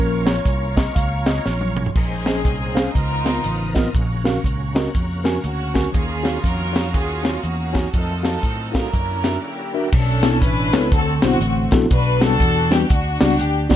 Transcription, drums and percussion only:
0.27 snare, closed hi-hat
0.45 kick, closed hi-hat
0.77 kick, snare, closed hi-hat
0.96 kick, closed hi-hat
1.26 snare, closed hi-hat
1.46 snare
1.61 high tom
1.77 mid tom
1.86 floor tom
1.96 kick, crash
2.26 snare, closed hi-hat
2.45 kick, closed hi-hat
2.76 snare, closed hi-hat
2.95 kick, closed hi-hat
3.26 snare, closed hi-hat
3.44 closed hi-hat
3.75 kick, snare, closed hi-hat
3.95 kick, closed hi-hat
4.25 snare, closed hi-hat
4.44 kick, closed hi-hat
4.75 snare, closed hi-hat
4.95 kick, closed hi-hat
5.25 snare, closed hi-hat
5.44 closed hi-hat
5.75 kick, snare, closed hi-hat
5.94 kick, closed hi-hat
6.25 snare, closed hi-hat
6.44 kick, closed hi-hat
6.75 snare, closed hi-hat
6.94 kick, closed hi-hat
7.25 snare, closed hi-hat
7.43 closed hi-hat
7.74 kick, snare, closed hi-hat
7.94 kick, closed hi-hat
8.25 snare, closed hi-hat
8.43 kick, closed hi-hat
8.74 kick, snare, closed hi-hat
8.93 kick, closed hi-hat
9.24 snare, closed hi-hat
9.92 kick, crash
10.23 snare, closed hi-hat
10.42 kick, closed hi-hat
10.73 snare, closed hi-hat
10.92 kick, closed hi-hat
11.22 snare, closed hi-hat
11.41 closed hi-hat
11.71 kick, snare, closed hi-hat
11.91 kick, closed hi-hat
12.22 snare, closed hi-hat
12.40 kick, closed hi-hat
12.71 snare, closed hi-hat
12.90 kick, closed hi-hat
13.21 snare, closed hi-hat
13.39 closed hi-hat
13.70 kick, snare, closed hi-hat

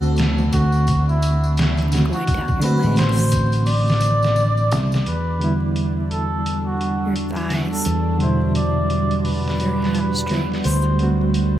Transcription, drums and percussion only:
0.02 tambourine
0.16 snare, closed hi-hat, tambourine
0.38 tambourine
0.52 kick, closed hi-hat, tambourine
0.72 tambourine
0.87 kick, closed hi-hat, tambourine
1.09 tambourine
1.22 closed hi-hat, tambourine
1.44 tambourine
1.57 snare, closed hi-hat, tambourine
1.77 closed hi-hat, tambourine
1.92 snare, closed hi-hat, tambourine
2.13 tambourine
2.27 kick, closed hi-hat, tambourine
2.48 kick, tambourine
2.61 closed hi-hat, tambourine, triangle
2.83 tambourine
2.96 snare, closed hi-hat, tambourine
3.17 tambourine
3.31 kick, closed hi-hat, tambourine
3.52 closed hi-hat, tambourine
3.66 open hi-hat, tambourine
3.88 snare, tambourine
4.01 closed hi-hat, tambourine
4.22 snare, tambourine
4.36 tambourine
4.57 tambourine
4.71 snare, closed hi-hat, tambourine
4.92 snare, tambourine
5.06 closed hi-hat
5.41 closed hi-hat
5.76 closed hi-hat
6.11 closed hi-hat
6.46 closed hi-hat
6.81 closed hi-hat
7.16 closed hi-hat
7.36 closed hi-hat
7.50 snare, closed hi-hat
7.85 closed hi-hat
8.20 closed hi-hat
8.55 closed hi-hat
8.90 closed hi-hat
9.11 closed hi-hat
9.25 open hi-hat
9.48 snare
9.60 closed hi-hat
9.82 snare
9.95 closed hi-hat
10.29 snare, closed hi-hat
10.52 snare
10.64 closed hi-hat
10.99 closed hi-hat
11.34 closed hi-hat

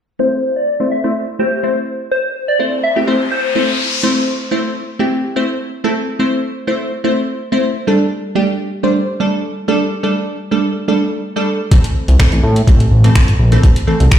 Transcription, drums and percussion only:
11.71 kick, closed hi-hat
11.84 closed hi-hat
12.08 closed hi-hat
12.20 finger snap, kick, closed hi-hat
12.32 closed hi-hat
12.56 closed hi-hat
12.67 kick, closed hi-hat
12.80 closed hi-hat
13.04 closed hi-hat
13.15 finger snap, kick, closed hi-hat
13.28 closed hi-hat
13.52 closed hi-hat
13.63 kick, closed hi-hat
13.76 closed hi-hat
14.00 closed hi-hat
14.11 finger snap, kick, closed hi-hat

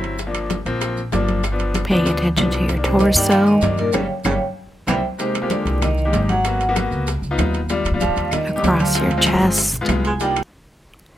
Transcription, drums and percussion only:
0.04 high bongo, high timbale
0.18 high bongo, high conga, high timbale, maracas
0.35 high bongo, high conga, high timbale, claves, maracas
0.50 high bongo, high conga, high timbale, low timbale, maracas
0.66 high conga, high timbale, maracas
0.81 high bongo, high conga, high timbale, claves, maracas
0.97 high conga, maracas
1.12 high bongo, low bongo, high conga, high timbale, low timbale, maracas
1.28 high bongo, high conga, high timbale, maracas
1.43 high bongo, high conga, high timbale, claves, maracas
1.59 high bongo, high conga, high timbale, maracas
1.74 high bongo, high conga, high timbale, low timbale, claves, maracas
1.91 high bongo, high conga, maracas
2.06 high bongo, high conga, high timbale, maracas
2.22 high conga, maracas
2.37 high bongo, low bongo, high conga, high timbale, low timbale, claves, maracas
2.53 high bongo, high timbale, maracas
2.69 high bongo, high conga, high timbale, maracas
2.83 high bongo, high conga, high timbale, claves, maracas
2.99 high bongo, high conga, high timbale, low timbale, maracas
3.15 high bongo, high conga, high timbale, maracas
3.31 high bongo, high conga, high timbale, claves, maracas
3.46 high conga, maracas
3.61 high bongo, low bongo, high conga, high timbale, low timbale, maracas
3.77 high bongo, high conga, high timbale, maracas
3.93 low bongo, high conga, high timbale, claves, maracas
4.24 low bongo, high conga, high timbale, claves, maracas
4.88 low bongo, high conga, high timbale, claves, maracas
5.19 high bongo, high conga, high timbale, maracas
5.35 high bongo, high conga, high timbale, claves, maracas
5.50 high bongo, high conga, high timbale, low timbale, maracas
5.66 high bongo, high conga, high timbale, maracas
5.82 high bongo, high conga, low conga, high timbale, claves, maracas
5.98 high conga, maracas
6.13 high bongo, low bongo, high conga, high timbale, low timbale, maracas
6.29 high bongo, high conga, high timbale, maracas
6.45 high bongo, high conga, high timbale, claves, maracas
6.60 high bongo, high conga, high timbale, maracas
6.76 high bongo, high conga, high timbale, low timbale, claves, maracas
6.92 high bongo, high conga, maracas
7.07 high bongo, high conga, high timbale, maracas
7.23 high conga, maracas
7.38 high bongo, low bongo, high conga, high timbale, low timbale, claves, maracas
7.54 high bongo, high timbale, maracas
7.69 high bongo, high timbale, maracas
7.85 high bongo, high conga, high timbale, claves, maracas
8.00 high bongo, high conga, high timbale, low timbale, maracas
8.16 high bongo, high conga, high timbale, maracas
8.31 high bongo, high conga, low conga, high timbale, claves, maracas
8.47 high conga, maracas
8.64 high bongo, low bongo, high conga, high timbale, low timbale, maracas
8.79 high bongo, high conga, high timbale, maracas
8.95 high bongo, high timbale, claves, maracas
9.10 high bongo, high conga, high timbale, maracas
9.26 high bongo, high conga, high timbale, low timbale, claves, maracas
9.41 high bongo, high conga, maracas
9.57 high bongo, high conga, high timbale, maracas
9.73 high conga, maracas
9.89 high bongo, low bongo, high conga, high timbale, low timbale, claves, maracas
10.04 high bongo, high timbale, maracas
10.20 high bongo, high conga, high timbale, maracas
10.36 high bongo, high conga, high timbale, claves, maracas

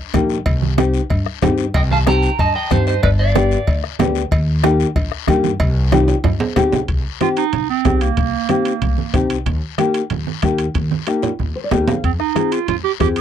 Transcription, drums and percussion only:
0.14 bombo low, bombo rim, cowbell, high conga, short guiro
0.29 short guiro
0.46 bombo low, cowbell, high conga, long guiro
0.62 high conga
0.78 bombo rim, cowbell, high conga, short guiro
0.94 short guiro
1.10 bombo low, cowbell, high conga, long guiro
1.26 bombo rim
1.42 bombo low, bombo rim, cowbell, high conga, low conga, low timbale, short guiro
1.58 short guiro
1.74 bombo low, cowbell, high conga, long guiro
1.91 high conga
2.06 bombo rim, cowbell, high conga, short guiro
2.23 short guiro
2.39 bombo low, cowbell, high conga, long guiro
2.70 bombo low, bombo rim, cowbell, high conga, short guiro
2.87 short guiro
3.03 bombo low, cowbell, high conga, long guiro
3.35 bombo rim, cowbell, high conga, short guiro
3.51 short guiro
3.67 bombo low, cowbell, high conga, long guiro
3.84 bombo rim
3.99 bombo rim, cowbell, high conga, low conga, low timbale, short guiro
4.15 short guiro
4.31 bombo low, cowbell, high conga, long guiro
4.63 bombo rim, cowbell, high conga, short guiro
4.80 short guiro
4.96 bombo low, cowbell, long guiro
5.12 bombo rim
5.27 bombo low, bombo rim, cowbell, high conga, short guiro
5.44 high conga, short guiro
5.60 bombo low, cowbell, high conga, long guiro
5.92 bombo rim, cowbell, high conga, high timbale, short guiro
6.08 high timbale, short guiro
6.24 bombo low, cowbell, low conga, high timbale, long guiro
6.40 low conga, low timbale
6.56 bombo low, bombo rim, cowbell, low conga, low timbale, short guiro
6.72 low conga, low timbale, short guiro
6.88 bombo low, high timbale, long guiro
7.21 bombo rim, high conga, high timbale, short guiro
7.36 high timbale, short guiro
7.53 low conga, high timbale, long guiro
7.85 bombo low, bombo rim, high conga, low conga, high timbale, low timbale, short guiro
8.01 high timbale, short guiro
8.17 bombo low, low conga, high timbale, long guiro
8.49 bombo rim, high conga, high timbale, short guiro
8.65 high timbale, short guiro
8.82 low conga, high timbale, long guiro
8.98 high conga
9.14 bombo low, bombo rim, high conga, low conga, high timbale, short guiro
9.30 high timbale, short guiro
9.46 bombo low, low conga, high timbale, long guiro
9.78 bombo rim, high conga, high timbale, short guiro
9.94 high timbale, short guiro
10.10 low conga, high timbale, long guiro
10.27 high conga
10.42 bombo low, bombo rim, high conga, high timbale, short guiro
10.58 high timbale, short guiro
10.74 bombo low, high conga, high timbale, long guiro
10.91 high conga
11.07 bombo rim, high timbale, short guiro
11.22 low conga, high timbale, short guiro
11.39 low conga, long guiro
11.71 bombo low, bombo rim, low conga, low timbale, short guiro
11.88 low conga, low timbale, short guiro
12.04 bombo low, high timbale, long guiro
12.20 bombo rim
12.36 bombo rim, high conga, high timbale, short guiro
12.52 high timbale, short guiro
12.68 low conga, high timbale, long guiro
13.00 bombo low, bombo rim, high conga, high timbale, short guiro
13.16 high timbale, short guiro

